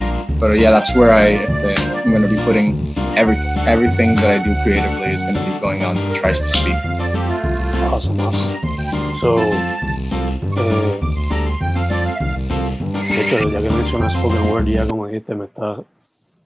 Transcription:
Already playing: A#1 A#5
0.00 D4 F4 A#4
0.14 short guiro
0.29 D2, high conga, low conga, long guiro
0.58 D2 D4 F4 A#4, high conga, short guiro
0.73 G5, short guiro
0.88 A#1 F5, high conga, long guiro
1.18 D4 F4 A#4 F5, high conga, short guiro
1.33 D5, short guiro
1.48 D2 D5, high conga, low conga, long guiro
1.77 D2 D4 F4 A#4 C5, high conga, low conga, short guiro
1.93 D5, short guiro
2.08 A#1, high conga, low conga, long guiro
2.37 D4 F4 A#4, high conga, short guiro
2.52 short guiro
2.67 D2, high conga, low conga, long guiro
2.96 C2 D4 F4 A#4, high conga, short guiro
3.12 A#5, short guiro
3.27 D2 F#5, high conga, long guiro
3.56 D4 F#4 A4 F#5, high conga, short guiro
3.71 F#5, short guiro
3.86 F#2, high conga, low conga, long guiro
4.16 F#2 D4 F#4 A4, high conga, short guiro
4.31 short guiro
4.45 D2, high conga, long guiro
4.75 D4 F#4 A4, high conga, short guiro
4.90 short guiro
5.05 F#2, high conga, low conga, long guiro
5.35 F#2 D4 F#4 A4, high conga, low conga, short guiro
5.50 short guiro
5.65 G2, high conga, low conga, long guiro
5.80 D4 G4 A#4
5.95 D4 G4 A#4, high conga, short guiro
6.10 A#4, short guiro
6.24 D2 C5, high conga, low conga, long guiro
6.39 D2 D5
6.51 D2 D4 E5, high conga, low conga
6.55 G4 C5 F5, short guiro
6.69 short guiro
6.84 F2, high conga, low conga, long guiro
6.99 C4 F4 A4 D5
7.14 C4 F4 G4 A4, high conga, short guiro
7.28 A3 F4, short guiro
7.44 C2, high conga, low conga, long guiro
7.59 C2
7.73 C2 C4 F4 A4, high conga, short guiro
7.88 short guiro
8.03 G2, high conga, low conga, long guiro
8.19 D4 G4 A#4
8.33 D4 G4 A#4, high conga, short guiro
8.48 A#5, short guiro
8.63 D2 C6, high conga, low conga, long guiro
8.78 D2 G5
8.88 B5, high conga
8.93 D2 D4 G4 A#4 C6, short guiro
9.08 short guiro
9.22 F2, high conga, low conga, long guiro
9.37 C4 F4 A4 A5
9.52 C4 F4 A4, high conga, short guiro
9.67 short guiro
9.82 C2, high conga, low conga, long guiro
9.97 C2
10.11 C2 C4 F4 A4, high conga, short guiro
10.27 short guiro
10.42 G2, high conga, low conga, long guiro
10.52 C#6
10.56 D4 G4 A#4 D6
10.70 D4 G4 A#4, high conga, short guiro
10.87 short guiro
11.01 D2 D6, high conga, low conga, long guiro
11.16 D2 C6
11.30 D2 D4 G4 A4 A#5, high conga, short guiro
11.46 C6, short guiro
11.60 F2 G5, high conga, low conga, long guiro
11.75 C4 F4 A4 F5
11.90 C4 F4 A4 D5, high conga, short guiro
12.05 F5, short guiro
12.16 E5
12.20 C2 F5, high conga, low conga, long guiro
12.36 C2
12.50 C2 C4 F4 A4, high conga, low conga, short guiro
12.66 short guiro
12.80 G2, high conga, low conga, long guiro
12.94 D4 G4 A#4
13.10 D4 G4 A#4, high conga, short guiro
13.25 short guiro
13.40 D2 D6, high conga, low conga, long guiro
13.55 D2
13.70 D2 D4 G4 A#4 D6, high conga, low conga, short guiro
13.85 C6, short guiro
13.99 F2 G5, high conga, low conga, long guiro
14.14 C4 F4 A4 C6
14.29 C4 F4 C5 C6, high conga, short guiro
14.44 high conga, short guiro
14.59 C2, high conga, long guiro
14.74 C2, high conga

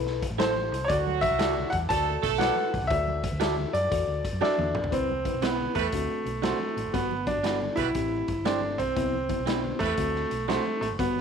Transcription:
Already playing: B1 E4 A4 B4
0.07 snare
0.22 kick, closed hi-hat, muted conga
0.30 A1
0.38 E4 A4 C5, snare, closed hi-hat, muted conga, high conga
0.55 high conga
0.72 C2, closed hi-hat
0.84 C#5 D5
0.89 D2 F#3 F#4 A4 D5, kick, closed hi-hat, muted conga, low conga
1.07 high conga
1.21 E5, kick, closed hi-hat, muted conga, high conga
1.31 C2
1.39 F#4 A4 D5, snare, closed hi-hat
1.57 high conga, low conga
1.70 E2 F#5, kick, closed hi-hat
1.89 D2 A3 F#4 A4 D5 A5, kick, closed hi-hat, muted conga
2.22 B1 A3 A4, kick, closed hi-hat, muted conga
2.38 F#4 A4 B4 D5 F#5, snare, closed hi-hat, high conga
2.56 high conga
2.74 A1, kick, open hi-hat, muted conga
2.82 C2
2.87 D2 F#4 A4 E5, kick, closed hi-hat, low conga
2.92 D5
3.07 high conga
3.23 kick, closed hi-hat, high conga
3.32 D2
3.40 F#4 A4 D5 E5, snare, closed hi-hat, muted conga
3.58 high conga, low conga
3.73 F#2 D5, closed hi-hat, muted conga
3.91 E2 F#4 A4 D5, kick, closed hi-hat
4.07 D2
4.25 kick, closed hi-hat
4.33 F#2
4.41 D4 F#4 A4 D5 E5, snare, muted conga, high conga
4.58 E2, high tom, high conga
4.75 A1, mid tom, muted conga
4.84 B1, floor tom
4.92 C2 C4 E4 B4, kick, closed hi-hat, low conga
5.10 high conga
5.25 C4 E4 B4, kick, closed hi-hat, muted conga, high conga
5.34 B1
5.42 B3 C4 E4 B4, snare, closed hi-hat, muted conga
5.61 low conga
5.75 E2 G3 A3 E4 B4, kick, closed hi-hat
5.92 D2 C4 D4 F#4, kick, closed hi-hat
6.25 B1, closed hi-hat, muted conga
6.42 A3 C4 D4 F#4 C5, snare, closed hi-hat, muted conga, high conga
6.60 high conga
6.77 A1, closed hi-hat
6.85 F#1
6.93 G1 G3 B3 F#4, kick, closed hi-hat, muted conga, low conga
7.11 high conga
7.27 G3 B3 D4 F#4, kick, closed hi-hat, muted conga, high conga
7.36 G1
7.43 G3 B3 D4 F#4 A4 B4, snare, closed hi-hat
7.62 low conga
7.76 B1 G3 E4 F#4 B4, kick, closed hi-hat
7.95 A1 A3 C4 G4, kick, closed hi-hat
8.28 G1, kick, closed hi-hat, muted conga
8.45 A3 C4 D4 E4 G4 A4 C5, snare, closed hi-hat, muted conga, high conga
8.61 high conga
8.78 B1 C4, kick, closed hi-hat, muted conga
8.96 C2 B3 C4 E4, kick, closed hi-hat, low conga
9.13 high conga
9.29 B3 C4 E4, kick, closed hi-hat, muted conga, high conga
9.39 B1
9.46 B3 C4 D4 E4 B4, snare, closed hi-hat
9.64 low conga
9.79 E2 G3 A3 E4 B4, kick, closed hi-hat
9.97 D2 C4 D4 F#4, kick, closed hi-hat, muted conga
10.15 snare
10.31 B1, closed hi-hat, muted conga
10.48 A3 C4 D4 F#4 A4 C5, snare, closed hi-hat, muted conga, high conga
10.65 high conga
10.81 A1 A3, closed hi-hat
10.90 F#1
10.99 G1 G3 B3 F#4, kick, closed hi-hat, muted conga, low conga
11.16 high conga

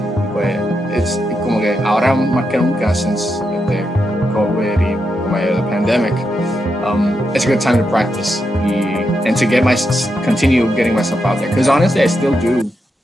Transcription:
Already playing: F3 G#3 C4 D#4 G#4 G#5
0.17 G#2
0.44 C3
0.71 F3
0.98 F2
1.52 F3
1.79 C3
2.06 G#2
2.33 C3
2.60 F3
2.87 F2
3.41 F3 A#4
3.68 C3
3.95 G#2
4.22 C3
4.49 F3
4.76 F2
5.30 F3
5.57 C3
5.84 G#2
6.11 C3
6.38 F3
6.65 F2
6.93 F2
7.20 C3
7.47 C3
7.74 G#2 G#5, cabasa
8.01 C3
8.14 cabasa
8.27 F3, cabasa, low woodblock
8.55 F2
8.68 cabasa
8.82 cabasa
8.95 cabasa, low woodblock
9.09 F3
9.22 cabasa
9.36 C3, cabasa
9.49 cabasa
9.63 G#2, low woodblock
9.76 cabasa
9.90 C3, cabasa
10.17 F3
10.30 cabasa, low woodblock
10.44 F2, cabasa
10.84 cabasa
10.98 F3, cabasa, low woodblock
11.11 cabasa
11.25 C3
11.38 cabasa
11.52 G#2, cabasa
11.65 cabasa, low woodblock
11.79 C3
11.92 cabasa
12.06 F3 G5, cabasa
12.33 F2, low woodblock
12.46 cabasa

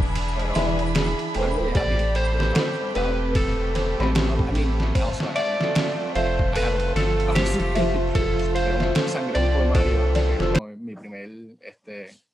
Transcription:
Already playing: E1 D4 E4 G#4 B4 D5 B5
0.15 ride
0.39 ride
0.55 E1 E3 E4 G#4 D5 E5, snare, ride
0.79 ride
0.95 G#4, snare, ride
1.19 ride
1.34 E1 A3 B4 C5 G5, ride
1.59 D1
1.75 A1 A3 C4 G4 D5, kick, ride
1.99 ride
2.15 C5, ride
2.39 A3 G4 B4 C5, snare
2.55 A4, snare, ride
2.94 E1 A3 C4 G4 B4, ride
3.35 A4, kick, ride
3.75 C5, snare, ride
3.98 A1 A3 C4 G4 B5, snare
4.15 G4, snare, ride
4.39 kick
4.55 ride
4.80 snare
4.95 C4 F4 C5, kick, ride
5.20 snare
5.35 D5 E5, ride
5.59 F3 F4 A4 D5, snare
5.75 snare, ride
6.15 F1 F3 F4 A4 C5 E5 F5, ride
6.39 kick
6.55 A4 B4, ride
6.80 ride
6.95 G1 F3 F4 A4 E6, snare, ride
7.20 ride
7.35 G4 C5, snare, ride
7.59 F1, ride
7.75 F3 F4 C5 E5, ride
8.15 F1 D4 A4 C5, kick, ride
8.39 ride
8.55 C5 F5, ride
8.79 F3 F4 C5 E5, snare
8.95 A4, snare, ride
9.34 C2 F3 F4 C5 D5 G5, ride
9.75 A4 C5, kick, ride
10.15 D5, snare, ride
10.39 F1 F3 F4 C5 E6, snare
10.54 C5, snare, ride

